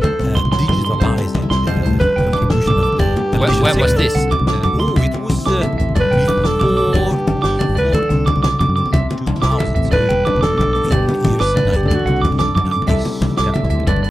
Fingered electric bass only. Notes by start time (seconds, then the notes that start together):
0.03 D2
0.20 C2
0.44 C2
0.69 F#2
0.77 G2
1.01 C2
1.34 C2
1.51 C2
1.76 C2
1.85 C2
2.01 G1
2.16 E1
2.41 E1
2.66 B1
2.75 B1
3.00 G1
3.33 G1
3.49 G1
3.74 G1
3.82 C#2
3.99 D2
4.15 C2
4.40 C2
4.65 F#2
4.73 D2
4.97 C2
5.30 C2
5.47 C2
5.73 C2
5.80 A1
5.96 G1
6.12 E1
6.37 E1
6.62 B1
6.69 B1
6.94 G1
7.28 G1
7.44 G1
7.69 G1
7.77 C#2
7.93 D2
8.10 C2
8.36 C2
8.60 F#2
8.68 F#2
8.94 C2
9.26 C2
9.43 C2
9.67 C2
9.76 A1
9.92 G1
10.10 E1
10.35 E1
10.59 B1
10.67 B1
10.92 G1
11.25 G1
11.41 G1
11.65 G1
11.73 G1
11.90 D2
12.05 C2
12.31 C2
12.56 F#2
12.64 F#2
12.88 C2
13.21 C2
13.39 C2
13.63 C2
13.71 D2
13.87 G1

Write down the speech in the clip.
uh, digitalizing the contribution of the When, television when was this? Uh, Oh, it was uh, before before mm, 2000. So in years 1990s Yeah. Okay. Yeah.